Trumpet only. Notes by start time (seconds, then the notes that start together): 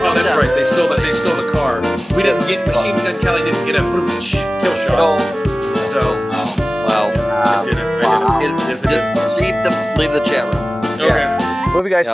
Already playing: C4
0.44 D#4
0.99 D4
2.14 F4
2.44 E4
2.70 F4
3.13 C#4
3.25 D4
3.53 A#3
3.81 A#3
4.35 G4
4.65 E4
4.89 G4
5.32 C#4
5.45 C#4
5.76 C#4
6.59 F4
6.90 E4
7.18 F4
7.61 C#4
7.74 E4
8.04 A#3
8.29 G3
8.86 A4
9.15 F4
9.41 A4
9.97 F4
11.10 A3
11.41 C4
11.66 F4